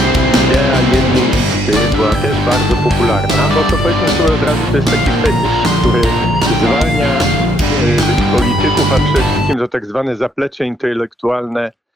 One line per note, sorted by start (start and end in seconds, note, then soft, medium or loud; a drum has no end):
0.00 0.53 C3 medium
0.00 0.54 E3 loud
0.00 0.55 G3 medium
0.00 0.55 C4 loud
0.00 0.55 E4 loud
0.00 1.11 C5 medium
0.14 0.28 C2 loud
0.14 kick loud
0.14 crash medium
0.34 0.48 C2 loud
0.34 snare loud
0.53 0.66 C2 medium
0.53 1.32 C3 medium
0.53 1.32 E3 medium
0.53 1.33 G3 loud
0.53 1.33 C4 medium
0.53 kick loud
0.53 snare medium
0.57 1.34 E4 medium
0.73 0.87 C2 loud
0.73 snare medium
0.93 1.18 F#1 loud
0.93 kick loud
0.93 snare medium
1.15 snare medium
1.33 1.49 G1 medium
1.33 1.52 G2 medium
1.33 1.52 D3 loud
1.33 1.52 G3 medium
1.33 kick loud
1.33 crash loud
1.54 1.68 G1 medium
1.54 1.72 G2 medium
1.54 1.72 D3 medium
1.73 1.88 G1 loud
1.73 1.91 G2 medium
1.73 1.91 D3 medium
1.73 1.94 D5 medium
1.73 snare loud
1.73 open hi-hat medium
1.92 2.07 G2 medium
1.92 2.11 G2 medium
1.92 2.11 D3 medium
1.92 2.12 G3 medium
1.92 2.15 E5 medium
1.92 kick loud
2.12 2.27 G2 medium
2.12 2.30 G2 medium
2.12 2.31 D3 medium
2.12 2.54 G5 loud
2.12 kick medium
2.12 open hi-hat medium
2.32 2.48 G1 loud
2.32 2.51 G2 loud
2.32 2.51 D3 loud
2.32 2.51 G3 loud
2.52 2.83 G1 loud
2.52 2.70 G2 medium
2.52 2.70 D3 medium
2.52 2.93 A5 medium
2.52 snare loud
2.52 open hi-hat medium
2.69 2.88 G2 medium
2.69 2.88 D3 medium
2.69 kick medium
2.74 2.90 G2 medium
2.74 2.90 D3 medium
2.91 3.05 G1 medium
2.91 3.09 G2 medium
2.91 3.10 D3 medium
2.91 3.10 G3 medium
2.91 3.30 G5 loud
2.91 kick loud
2.91 open hi-hat medium
3.11 3.26 G1 loud
3.11 3.28 G2 medium
3.11 3.29 D3 medium
3.30 3.61 G1 medium
3.30 3.48 G2 medium
3.30 3.48 D3 medium
3.30 3.50 E5 medium
3.30 snare loud
3.30 open hi-hat medium
3.50 3.68 G2 medium
3.50 3.69 D3 medium
3.50 3.69 G3 medium
3.50 4.25 D5 medium
3.69 3.99 G1 medium
3.69 3.87 G2 medium
3.69 3.88 D3 medium
3.69 kick loud
3.69 open hi-hat medium
3.89 4.07 G2 loud
3.89 4.08 D3 medium
3.89 4.08 G3 loud
4.07 4.26 G2 medium
4.07 4.27 D3 medium
4.07 snare loud
4.07 open hi-hat medium
4.11 4.25 D2 loud
4.27 4.42 A#1 medium
4.27 4.46 A#2 medium
4.27 4.47 D3 medium
4.27 4.47 F3 loud
4.27 4.47 A#3 loud
4.27 kick medium
4.47 4.63 A#1 medium
4.47 4.66 A#2 loud
4.47 4.66 D3 medium
4.47 4.67 F3 loud
4.47 4.66 A#3 medium
4.47 open hi-hat medium
4.67 4.82 A#1 medium
4.67 4.85 A#2 medium
4.67 4.85 D3 medium
4.67 4.85 F3 medium
4.86 5.01 A#1 loud
4.86 5.04 A#2 medium
4.86 5.05 D3 medium
4.86 5.05 F3 medium
4.86 5.07 F5 medium
4.86 snare loud
4.86 open hi-hat medium
5.06 5.25 A#2 medium
5.06 5.21 A#2 medium
5.06 5.25 D3 medium
5.06 5.25 F3 loud
5.06 5.25 A#3 loud
5.06 5.13 G5 loud
5.06 kick medium
5.26 5.40 A#2 medium
5.26 5.43 A#2 medium
5.26 5.44 D3 medium
5.26 5.43 F3 medium
5.26 5.62 A#5 loud
5.26 kick loud
5.26 open hi-hat medium
5.45 5.60 A#1 medium
5.45 5.64 A#2 loud
5.45 5.64 D3 loud
5.45 5.64 F3 loud
5.45 5.64 A#3 medium
5.64 5.94 A#1 medium
5.64 5.83 A#2 medium
5.64 5.83 D3 medium
5.64 5.82 F3 medium
5.64 6.04 C6 medium
5.64 snare loud
5.64 open hi-hat medium
5.84 6.02 A#2 medium
5.84 6.02 D3 medium
5.84 6.02 F3 medium
5.84 kick medium
6.03 6.18 A#1 medium
6.03 6.22 A#2 medium
6.03 6.23 D3 medium
6.03 6.23 F3 medium
6.03 6.23 A#3 medium
6.03 6.45 A#5 medium
6.03 kick loud
6.03 open hi-hat medium
6.23 6.38 A#1 medium
6.23 6.41 A#2 medium
6.23 6.42 D3 medium
6.23 6.41 F3 medium
6.42 6.72 A#1 loud
6.42 6.61 A#2 medium
6.42 6.61 D3 medium
6.42 6.61 F3 medium
6.42 snare loud
6.42 open hi-hat medium
6.47 6.66 G5 loud
6.62 6.81 A#2 medium
6.62 6.81 D3 medium
6.62 6.82 F3 loud
6.62 6.81 A#3 loud
6.66 7.43 F5 medium
6.81 7.11 A#1 medium
6.81 7.00 A#2 medium
6.81 7.01 D3 medium
6.81 6.99 F3 medium
6.81 kick loud
6.81 open hi-hat medium
7.01 7.21 A#2 medium
7.01 7.21 D3 medium
7.01 7.21 F3 loud
7.01 7.20 A#3 loud
7.20 7.36 F1 medium
7.20 7.39 A#2 medium
7.20 7.39 D3 medium
7.20 7.39 F3 medium
7.20 snare loud
7.20 open hi-hat medium
7.38 7.54 A#1 medium
7.38 7.59 A#2 medium
7.38 7.59 D3 medium
7.38 7.58 F3 medium
7.59 7.75 G1 medium
7.59 7.78 G2 medium
7.59 7.79 D3 medium
7.59 7.80 G3 loud
7.59 kick medium
7.59 crash medium
7.78 7.93 G1 medium
7.78 7.97 G2 medium
7.78 7.98 D3 medium
7.98 8.13 G1 loud
7.98 8.18 G2 medium
7.98 snare loud
7.98 open hi-hat medium
8.02 8.18 D3 medium
8.02 8.21 G5 medium
8.18 8.33 G2 medium
8.18 8.38 G2 medium
8.18 8.38 D3 medium
8.18 8.39 G3 medium
8.18 kick medium
8.22 8.41 G5 loud
8.38 8.53 G2 medium
8.38 8.57 G2 medium
8.38 8.57 D3 medium
8.38 9.21 B5 loud
8.38 kick loud
8.38 open hi-hat medium
8.57 8.72 G1 loud
8.57 8.76 G2 loud
8.57 8.77 D3 loud
8.57 8.78 G3 loud
8.77 9.06 G1 medium
8.77 8.95 G2 medium
8.77 8.95 D3 medium
8.77 snare loud
8.77 open hi-hat medium
8.97 9.16 G2 medium
8.97 9.16 D3 medium
8.97 kick medium
9.16 9.31 G1 medium
9.16 9.35 G2 medium
9.16 9.35 D3 medium
9.16 9.36 G3 loud
9.16 kick loud
9.16 open hi-hat medium
9.20 9.53 A5 loud
9.36 9.51 G1 medium
9.36 9.53 G2 medium
9.36 9.53 D3 loud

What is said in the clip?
idea jednej listy była też bardzo popularna, bo to powiedzmy sobie od razu, to jest taki fetysz, który zwalnia y, polityków, a przede wszystkim to tak zwane zaplecze intelektualne